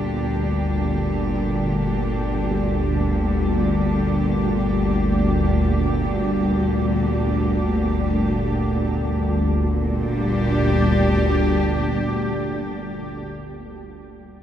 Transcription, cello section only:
Already playing: A#2 G3 D4 G4
9.49 A#2
9.67 G3
9.85 D4
10.02 G4

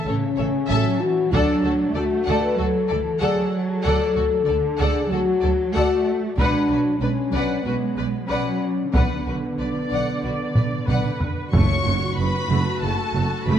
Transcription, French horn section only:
0.08 C#4
1.00 F#4
1.32 D4
1.94 F#4
2.41 B4
2.58 A4
3.21 G#4
3.70 A4
3.85 A4
4.80 G#4
5.11 F#4
5.75 F#4
6.39 D4
6.99 C#4
7.63 B3
8.28 C#4
8.94 B3
11.53 A3 F#4

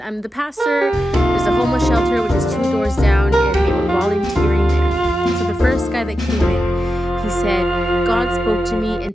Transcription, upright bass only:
0.93 F1
1.49 D#2
1.62 C2
1.96 D#2
2.29 F2
2.85 muted upright bass stroke
2.98 C2
3.44 F2
3.55 D#2
3.67 F2
4.23 muted upright bass stroke
4.36 D2
4.91 E2
5.04 F2
5.59 D#2
5.71 D2
6.41 F1

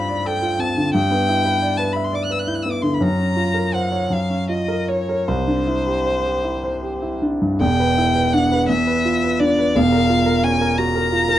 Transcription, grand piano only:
Already playing: G2 C4 F4 A4 C5 D5 F5
0.09 D5
0.25 A4
0.42 F4
0.59 C4
0.77 D3
0.94 G2
1.11 B3
1.29 E4
1.45 B4
1.62 D5
1.79 B4
1.96 E5
2.13 D5
2.30 B4
2.47 E4
2.65 B3
2.83 D3
3.01 F#2
3.19 C#4
3.36 F4
3.54 A#4
3.73 C5
3.92 C#5
4.10 F#2
4.30 C#4
4.49 F4
4.68 A#4
4.88 C#5
5.09 A#4
5.28 C2
5.47 D4
5.67 E4
5.87 G4
6.06 C5
6.25 G4
6.44 E4
6.64 C5
6.82 G4
7.02 E4
7.22 D4
7.41 G2
7.60 E1 E2
7.80 B4
7.97 E4
8.15 B4
8.34 D4
8.52 B4
8.69 E2
8.87 B4
9.05 F4
9.23 B4
9.40 D4
9.59 B4
9.75 E1 E2
9.92 A#4
10.10 F4
10.26 A#4
10.43 C#4
10.61 A#4
10.78 F#4
10.96 A#4
11.12 F4
11.29 A#4

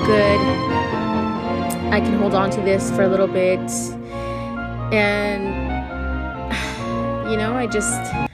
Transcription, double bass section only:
0.03 F2
0.25 F2
0.48 F2
0.70 F2
0.92 F2
1.14 F2
1.37 F#2
1.82 F2
2.26 A1
2.73 A#1
4.11 A#1
4.56 A#1
5.01 A#1
5.45 C2
5.90 C2
6.35 C2
6.80 A#1
7.25 A#1
7.69 A#1
8.13 C#2

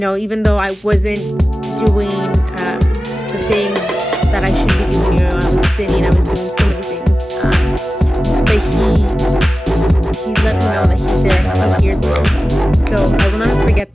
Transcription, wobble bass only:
4.23 F#1
4.47 E1
4.70 F#1
4.94 A1
5.17 F#1
5.41 F#1
5.88 A1
6.59 A1
7.43 F#1
8.01 F#1
8.25 E1
8.48 F#1
8.72 A1
8.95 F#1
9.19 F#1
9.66 A1
10.37 A1
10.50 F#2
10.98 F#1
11.45 F#2
11.79 E1
12.02 D2
12.26 E1
12.50 G1
12.73 E1
12.97 E1
13.44 G1

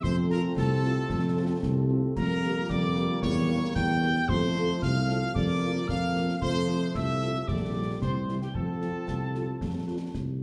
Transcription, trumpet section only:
0.04 C5
0.30 A#4
0.57 A4
2.17 A#4
2.70 D5
3.22 C#5
3.76 G5
4.28 C5
4.83 F5
5.36 D5
5.89 F5
6.42 C5
6.95 E5
7.48 D5
8.01 C5
8.43 G4
8.55 A4

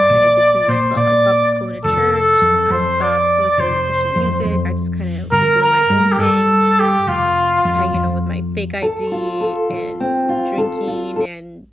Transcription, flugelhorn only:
Already playing: D5
0.68 C5
0.97 D5
1.83 A4
2.13 A4
2.72 C5
3.01 D5
3.60 C5
5.32 A#4
5.62 A#4
6.12 G4
6.19 A4
6.80 G4
7.08 F4

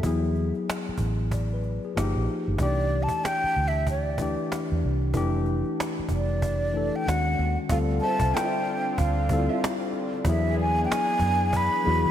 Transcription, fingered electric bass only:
0.04 E2
0.89 muted fingered electric bass stroke
0.99 A1
1.97 G1
2.16 A#1
2.48 G1
2.60 C2
3.44 muted fingered electric bass stroke
3.56 D2
4.72 E2
4.85 C2
5.15 F1
5.99 muted fingered electric bass stroke
6.10 F1
7.08 D#2
7.39 D#2
7.71 D2
8.21 C2
8.99 D2
9.30 D2
10.26 E2
11.21 F#2
11.87 E2
12.05 E3

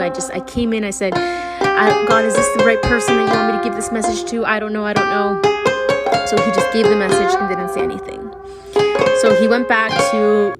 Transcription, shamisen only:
Already playing: C4
1.12 F4
1.43 C#4
1.61 G4
1.87 G#4
2.35 C#5
2.59 C5
3.08 G4
3.31 F4
4.04 F4
4.97 G4
5.43 G#4
5.65 C5
5.89 C#5
6.06 G5
6.12 F5
6.37 C#5
6.58 C5
6.84 G#4
7.09 G4
7.79 G4
8.76 G#4
8.95 C#5
9.01 C5
9.26 C5
9.99 C#5
10.39 C5

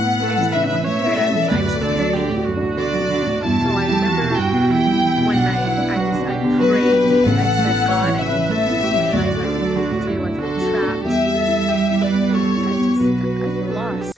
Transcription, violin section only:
Already playing: F#5
0.53 E5
0.85 E5
1.48 D5
2.78 D5
3.43 A5
4.38 G5
4.70 G5
5.32 F#5
6.60 B4
7.25 F#5
8.19 E5
8.51 E5
9.13 D5
10.38 A4
11.04 E5
12.00 D5
12.33 C#5
13.00 B4

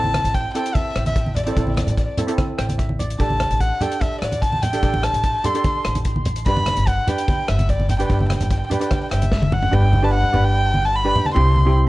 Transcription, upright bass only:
Already playing: A1
0.24 A1
0.95 A1
1.57 A1
1.87 A1
2.59 A1
3.20 A1
3.50 A1
4.22 A1
4.83 A1
5.13 A1
5.85 A1
6.46 G1
6.77 G1
7.49 G1
8.10 G1
8.41 G1
9.12 G1
9.73 G1
10.23 G2
10.34 G1
11.36 C2

